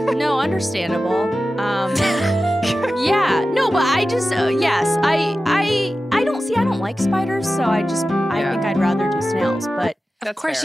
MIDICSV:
0, 0, Header, 1, 3, 480
1, 0, Start_track
1, 0, Tempo, 436681
1, 1436, Time_signature, 4, 2, 24, 8
1, 10869, End_track
2, 0, Start_track
2, 0, Title_t, "Flugelhorn"
2, 0, Program_c, 0, 56
2, 0, Note_on_c, 0, 69, 76
2, 482, Note_off_c, 0, 69, 0
2, 989, Note_on_c, 0, 72, 81
2, 1197, Note_off_c, 0, 72, 0
2, 1213, Note_on_c, 0, 69, 92
2, 1474, Note_on_c, 0, 70, 80
2, 1490, Note_off_c, 0, 69, 0
2, 1687, Note_off_c, 0, 70, 0
2, 1693, Note_on_c, 0, 71, 74
2, 1943, Note_on_c, 0, 72, 82
2, 1960, Note_off_c, 0, 71, 0
2, 2169, Note_off_c, 0, 72, 0
2, 2182, Note_on_c, 0, 74, 96
2, 2422, Note_on_c, 0, 76, 88
2, 2438, Note_off_c, 0, 74, 0
2, 2649, Note_off_c, 0, 76, 0
2, 2660, Note_on_c, 0, 77, 105
2, 2907, Note_on_c, 0, 74, 92
2, 2923, Note_off_c, 0, 77, 0
2, 3136, Note_on_c, 0, 71, 84
2, 3153, Note_off_c, 0, 74, 0
2, 3388, Note_on_c, 0, 72, 98
2, 3405, Note_off_c, 0, 71, 0
2, 3612, Note_off_c, 0, 72, 0
2, 3623, Note_on_c, 0, 70, 84
2, 3881, Note_on_c, 0, 69, 75
2, 3897, Note_off_c, 0, 70, 0
2, 4091, Note_off_c, 0, 69, 0
2, 4098, Note_on_c, 0, 67, 87
2, 4361, Note_on_c, 0, 65, 80
2, 4377, Note_off_c, 0, 67, 0
2, 4593, Note_on_c, 0, 66, 79
2, 4610, Note_off_c, 0, 65, 0
2, 4842, Note_on_c, 0, 67, 75
2, 4859, Note_off_c, 0, 66, 0
2, 5059, Note_off_c, 0, 67, 0
2, 5069, Note_on_c, 0, 68, 89
2, 6209, Note_off_c, 0, 68, 0
2, 8184, Note_on_c, 0, 67, 88
2, 8394, Note_off_c, 0, 67, 0
2, 8403, Note_on_c, 0, 65, 85
2, 8665, Note_on_c, 0, 64, 81
2, 8682, Note_off_c, 0, 65, 0
2, 8891, Note_off_c, 0, 64, 0
2, 8902, Note_on_c, 0, 67, 95
2, 9139, Note_on_c, 0, 65, 90
2, 9155, Note_off_c, 0, 67, 0
2, 9368, Note_off_c, 0, 65, 0
2, 9384, Note_on_c, 0, 64, 86
2, 9636, Note_on_c, 0, 67, 76
2, 9653, Note_off_c, 0, 64, 0
2, 9857, Note_off_c, 0, 67, 0
2, 9871, Note_on_c, 0, 68, 99
2, 10127, Note_on_c, 0, 69, 90
2, 10144, Note_off_c, 0, 68, 0
2, 10336, Note_off_c, 0, 69, 0
2, 10343, Note_on_c, 0, 72, 105
2, 10479, Note_off_c, 0, 72, 0
2, 10575, Note_on_c, 0, 62, 101
2, 10817, Note_on_c, 0, 69, 121
2, 10833, Note_off_c, 0, 62, 0
2, 10869, Note_off_c, 0, 69, 0
2, 10869, End_track
3, 0, Start_track
3, 0, Title_t, "Nylon-string guitar"
3, 0, Program_c, 1, 24
3, 0, Note_on_c, 1, 48, 66
3, 0, Note_on_c, 1, 58, 62
3, 0, Note_on_c, 1, 64, 70
3, 0, Note_on_c, 1, 69, 73
3, 442, Note_off_c, 1, 58, 0
3, 445, Note_off_c, 1, 64, 0
3, 445, Note_off_c, 1, 69, 0
3, 455, Note_off_c, 1, 48, 0
3, 469, Note_on_c, 1, 43, 69
3, 469, Note_on_c, 1, 64, 50
3, 474, Note_on_c, 1, 58, 56
3, 479, Note_on_c, 1, 69, 57
3, 913, Note_off_c, 1, 64, 0
3, 917, Note_off_c, 1, 58, 0
3, 918, Note_off_c, 1, 69, 0
3, 964, Note_on_c, 1, 58, 63
3, 971, Note_on_c, 1, 64, 70
3, 978, Note_on_c, 1, 69, 68
3, 1401, Note_off_c, 1, 58, 0
3, 1405, Note_off_c, 1, 64, 0
3, 1407, Note_off_c, 1, 69, 0
3, 1409, Note_off_c, 1, 43, 0
3, 1445, Note_on_c, 1, 48, 63
3, 1450, Note_on_c, 1, 64, 49
3, 1451, Note_on_c, 1, 58, 44
3, 1455, Note_on_c, 1, 69, 66
3, 1919, Note_off_c, 1, 64, 0
3, 1920, Note_off_c, 1, 58, 0
3, 1922, Note_off_c, 1, 69, 0
3, 2175, Note_on_c, 1, 58, 65
3, 2182, Note_on_c, 1, 64, 64
3, 2188, Note_on_c, 1, 69, 75
3, 2376, Note_off_c, 1, 48, 0
3, 2405, Note_on_c, 1, 43, 63
3, 2847, Note_off_c, 1, 58, 0
3, 2851, Note_off_c, 1, 64, 0
3, 2853, Note_off_c, 1, 69, 0
3, 2880, Note_on_c, 1, 58, 63
3, 2886, Note_on_c, 1, 64, 60
3, 2887, Note_on_c, 1, 69, 66
3, 3201, Note_off_c, 1, 58, 0
3, 3202, Note_off_c, 1, 64, 0
3, 3204, Note_off_c, 1, 69, 0
3, 3337, Note_off_c, 1, 43, 0
3, 3360, Note_on_c, 1, 50, 60
3, 3362, Note_on_c, 1, 60, 52
3, 3363, Note_on_c, 1, 65, 45
3, 3372, Note_on_c, 1, 67, 60
3, 3499, Note_off_c, 1, 60, 0
3, 3501, Note_off_c, 1, 65, 0
3, 3503, Note_off_c, 1, 67, 0
3, 3605, Note_on_c, 1, 60, 65
3, 3610, Note_on_c, 1, 65, 68
3, 3618, Note_on_c, 1, 67, 60
3, 4042, Note_off_c, 1, 60, 0
3, 4045, Note_off_c, 1, 65, 0
3, 4048, Note_off_c, 1, 67, 0
3, 4076, Note_on_c, 1, 60, 65
3, 4083, Note_on_c, 1, 65, 66
3, 4086, Note_on_c, 1, 67, 69
3, 4295, Note_off_c, 1, 50, 0
3, 4318, Note_on_c, 1, 45, 64
3, 4758, Note_off_c, 1, 60, 0
3, 4760, Note_off_c, 1, 65, 0
3, 4763, Note_off_c, 1, 67, 0
3, 4800, Note_on_c, 1, 60, 69
3, 4812, Note_on_c, 1, 65, 66
3, 4820, Note_on_c, 1, 67, 71
3, 5121, Note_off_c, 1, 60, 0
3, 5127, Note_off_c, 1, 65, 0
3, 5131, Note_off_c, 1, 67, 0
3, 5254, Note_off_c, 1, 45, 0
3, 5285, Note_on_c, 1, 62, 52
3, 5289, Note_on_c, 1, 52, 60
3, 5293, Note_on_c, 1, 65, 56
3, 5296, Note_on_c, 1, 68, 64
3, 5482, Note_off_c, 1, 62, 0
3, 5485, Note_off_c, 1, 65, 0
3, 5488, Note_off_c, 1, 68, 0
3, 5520, Note_on_c, 1, 62, 63
3, 5529, Note_on_c, 1, 65, 60
3, 5536, Note_on_c, 1, 68, 71
3, 5960, Note_off_c, 1, 62, 0
3, 5964, Note_off_c, 1, 65, 0
3, 5968, Note_off_c, 1, 68, 0
3, 5999, Note_on_c, 1, 62, 75
3, 6002, Note_on_c, 1, 65, 73
3, 6008, Note_on_c, 1, 68, 68
3, 6220, Note_off_c, 1, 52, 0
3, 6248, Note_on_c, 1, 47, 69
3, 6680, Note_off_c, 1, 65, 0
3, 6681, Note_off_c, 1, 62, 0
3, 6681, Note_off_c, 1, 68, 0
3, 6698, Note_off_c, 1, 47, 0
3, 6722, Note_on_c, 1, 60, 60
3, 6732, Note_on_c, 1, 62, 65
3, 6737, Note_on_c, 1, 68, 73
3, 7182, Note_off_c, 1, 60, 0
3, 7184, Note_off_c, 1, 62, 0
3, 7184, Note_off_c, 1, 68, 0
3, 7201, Note_on_c, 1, 45, 69
3, 7201, Note_on_c, 1, 55, 52
3, 7204, Note_on_c, 1, 60, 52
3, 7214, Note_on_c, 1, 64, 62
3, 7507, Note_off_c, 1, 55, 0
3, 7509, Note_off_c, 1, 60, 0
3, 7515, Note_off_c, 1, 64, 0
3, 7675, Note_on_c, 1, 55, 55
3, 7683, Note_on_c, 1, 60, 63
3, 7686, Note_on_c, 1, 64, 72
3, 8135, Note_off_c, 1, 45, 0
3, 8160, Note_on_c, 1, 52, 59
3, 8357, Note_off_c, 1, 55, 0
3, 8361, Note_off_c, 1, 60, 0
3, 8362, Note_off_c, 1, 64, 0
3, 8406, Note_on_c, 1, 55, 59
3, 8412, Note_on_c, 1, 60, 56
3, 8421, Note_on_c, 1, 64, 60
3, 8844, Note_off_c, 1, 55, 0
3, 8845, Note_off_c, 1, 60, 0
3, 8851, Note_off_c, 1, 64, 0
3, 8888, Note_on_c, 1, 55, 66
3, 8892, Note_on_c, 1, 60, 66
3, 8896, Note_on_c, 1, 65, 73
3, 9095, Note_off_c, 1, 52, 0
3, 9138, Note_on_c, 1, 50, 65
3, 9564, Note_off_c, 1, 55, 0
3, 9566, Note_off_c, 1, 60, 0
3, 9568, Note_off_c, 1, 65, 0
3, 9612, Note_on_c, 1, 55, 56
3, 9617, Note_on_c, 1, 60, 58
3, 9626, Note_on_c, 1, 65, 59
3, 10064, Note_off_c, 1, 50, 0
3, 10092, Note_on_c, 1, 45, 68
3, 10286, Note_off_c, 1, 55, 0
3, 10289, Note_off_c, 1, 60, 0
3, 10294, Note_off_c, 1, 65, 0
3, 10327, Note_on_c, 1, 58, 66
3, 10332, Note_on_c, 1, 62, 60
3, 10339, Note_on_c, 1, 65, 67
3, 10541, Note_off_c, 1, 45, 0
3, 10764, Note_off_c, 1, 58, 0
3, 10767, Note_off_c, 1, 62, 0
3, 10770, Note_off_c, 1, 65, 0
3, 10803, Note_on_c, 1, 57, 75
3, 10813, Note_on_c, 1, 60, 79
3, 10814, Note_on_c, 1, 64, 80
3, 10869, Note_off_c, 1, 57, 0
3, 10869, Note_off_c, 1, 60, 0
3, 10869, Note_off_c, 1, 64, 0
3, 10869, End_track
0, 0, End_of_file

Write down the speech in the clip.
no, understandable. Um yeah. No, but I just uh, yes, I I I don't see I don't like spiders, so I just I Yeah. think I'd rather do snails, but Of That's course, fair.